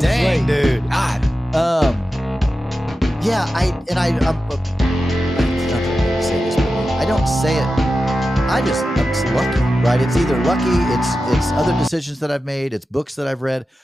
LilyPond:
<<
  \new Staff \with { instrumentName = "Distorted electric guitar" } { \time 4/4 \key b \phrygian \tempo 4 = 101 r1 | r1 | f,8 a8 c'8 f8 a8 f'8 a8 c'8 | c8 e'8 g'8 c'8 e'8 c''8 e'8 g'8 |
b,8 d'8 fis'8 b8 d'8 b'8 d'8 fis'8 | }
  \new Staff \with { instrumentName = "String machine" } { \time 4/4 \key b \phrygian r1 | r1 | <f a c' a'>1 | <g e' c''>1 |
<fis b d' b'>1 | }
  \new Staff \with { instrumentName = "Fingered electric bass" } { \clef bass \time 4/4 \key b \phrygian b,,4 b,,2 fis,,8 c,8 | d,,4 d,,4. b,,8 a,,8 fis,,8 | f,,4 f,,2 c,8 f,,8 | c,4 c,2 g,,8 c,8 |
b,,4 b,,2 fis,,8 b,,8 | }
  \new DrumStaff \with { instrumentName = "Drums" } \drummode { \time 4/4 <hh bd>8 hh8 <hh bd sn>8 hh16 hh16 <hh bd>8 hh8 <hh bd sn>8 hh8 | <hh bd>8 hh16 sn16 <hh bd sn>8 hh16 hh16 <hh bd>8 hh8 <hh bd sn>8 hh16 hh16 | <hh bd>8 hh8 <hh bd sn>8 hh16 hh16 <hh bd>8 hh8 <hh bd sn>8 hh8 | <hh bd>8 hh8 <hh bd sn>8 hh16 hh16 <hh bd>8 hh8 <hh bd sn>8 hh16 hh16 |
<hh bd>8 hh8 <hh bd sn>8 hh16 hh16 <hh bd>8 hh8 <hh bd sn>8 hh8 | }
>>